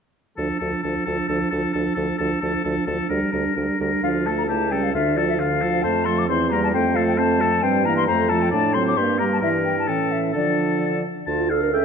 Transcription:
0.37 D2 F3 D4 A4
0.59 D2 F3 D4 A4
0.83 D2 F3 D4 A4
1.05 D2 F3 D4 A4
1.28 D2 F3 D4 A4
1.50 D2 F3 D4 A4
1.73 D2 F3 D4 A4
1.95 D2 F3 D4 A4
2.18 D2 F3 D4 A4
2.41 D2 F3 D4 A4
2.64 D2 F3 D4 A4
2.86 D2 F3 D4 A4
3.09 D2 G3 D4 A#4
3.32 D2 G3 D4 A#4
3.56 D2 G3 D4 A#4
3.79 D2 G3 D4 A#4
4.03 D2 F3 D4 F4 F5
4.26 A3 F4 A4 A5
4.38 A#5
4.48 C#2 A3 E4 G4 A5
4.71 G3 C#4 A4 G5
4.83 F5
4.94 D2 D3 D4 F4 E5
5.16 F3 F4 A4 D5
5.29 E5
5.39 D3 D4 F4 F5
5.61 F3 F4 A4
5.83 F2 A3 C4 C5 A5
6.05 F3 A3 A4 C6
6.19 D6
6.28 E2 E3 C4 C5 C6
6.51 G3 A#3 A#4 A#5
6.64 A5
6.73 F2 A3 C4 C5 G5
6.95 F3 A3 A4 F5
7.08 G5
7.17 A3 C4 C5 A5
7.40 F3 A3 A4
7.63 G2 G3 C4 C5 G5
7.85 E3 A#3 A#4 A#5
7.97 C6
8.07 F2 A3 C4 C5 A#5
8.29 F3 A3 A4 A5
8.42 G5
8.51 A2 A3 D4 D5 A5
8.73 F#3 C4 C5 C6
8.87 D6
8.96 G2 A#3 D4 G4 C6
9.19 G3 A#3 A#4 A#5
9.33 A5
9.41 G2 E3 E4 A#4 E5
9.65 G5
9.79 A5
9.87 A2 E3 C#4 A4 G5
10.12 E5
10.33 D3 F3 D4 A4 D5
11.27 D2 F4 A5
11.50 D4 A4 F5
11.63 A#4
11.73 C#2 C#4 A4 E5 G5

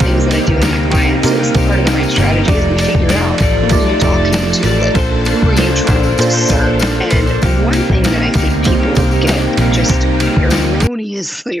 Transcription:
Already playing: C3 G3 A#3 D#4 C5
0.00 C2 C3 A#3 C4 D4 D#4 G4 C5, kick, ride, tambourine
0.07 D#4
0.31 C3 A#3 D#4 G4, ride, tambourine
0.48 D2, kick
0.62 C3 A#3 D#4 G4, snare, ride, tambourine
0.91 C2 C3 A#3 D#4, kick, ride, tambourine
0.96 G4
1.23 C3 A#3 C4 D#4 G4 A#4, ride, tambourine
1.39 A#3 D#4 G4
1.54 C2 C3 A#3 C4 D#4 G4 C5, kick, ride, tambourine
1.69 A#3 D#4 G4, tambourine
1.85 C3 A#3 D#4 G4, snare, ride, tambourine
2.03 tambourine
2.15 G1 C3 A#3 D#4 G4, ride, tambourine
2.31 A#3 D#4 G4
2.46 F1 F3 A3 D#4 F4 G4 A4 D5, kick, ride, tambourine
2.78 F3 D#4 A4 D5, ride, tambourine
2.95 F1, kick
3.08 F3 D#4 A4 D5, snare, ride, tambourine
3.38 A1 F3 D#4, kick, ride, tambourine
3.42 A4 D5
3.69 A3 D#4 F4 G4 D5, kick, ride, tambourine
3.86 D#4 A4 D5
4.01 F1 F3 A3 D#4 F4 G4 A4 D5, kick, ride, tambourine
4.17 D#4 A4 D5
4.32 F3 D#4 A4 D5, snare, ride, tambourine
4.49 tambourine
4.63 A1 F3 D#4 A4 D5, ride, tambourine
4.78 D#4 A4 D5
4.94 A#1 A#3 D4 F4 A4 C5, kick, ride, tambourine
5.25 A#3 D4 A4 C5, ride, tambourine
5.42 C2, kick
5.56 A#3 D4 A4 C5, snare, ride, tambourine
5.87 A#1 A#3 D4 A4 C5, kick, ride, tambourine
6.03 tambourine
6.18 A#2 A#3 D4 F4 A4 C5, ride, tambourine
6.34 D4 A4 C5
6.48 A#1 A#3 D4 F4 A4 C5, kick, ride, tambourine
6.52 C5
6.64 D4 A4 C5
6.79 A#3 D4 A4 C5, snare, ride, tambourine
7.10 A#1 A#3 D4 A4, kick, open hi-hat, ride, tambourine
7.14 C5
7.26 D4 A4 C5, tambourine
7.42 C2 C3 G3 A#3 C4 D#4 G4 C5, kick, ride, tambourine
7.72 C3 A#3 D#4 G4, ride, tambourine
7.90 A#1, kick
8.04 C3 A#3 D#4 G4, snare, ride, tambourine
8.34 D2 C3 A#3 D#4 G4, kick, ride, tambourine
8.50 tambourine
8.64 A#3 C4 D#4 G4 C5, kick, ride, tambourine
8.80 A#3 D#4 G4
8.95 C2 C3 A#3 C4 D#4 G4 C5, kick, ride, tambourine
9.11 A#3 D#4 G4, tambourine
9.26 C3 A#3 D#4 G4, snare, ride, tambourine
9.57 A#1 C3 A#3 D#4 G4, ride, tambourine
9.73 A#3 D#4 G4, tambourine
9.88 C2 C3 A#3 C4 D#4 G4 C5, kick, ride, tambourine
10.19 C3 A#3 D#4 G4, ride, tambourine
10.37 D2, kick
10.50 C3 A#3 D#4 G4, snare, ride, tambourine
10.80 C2 C3 A#3 D#4, kick, ride, tambourine

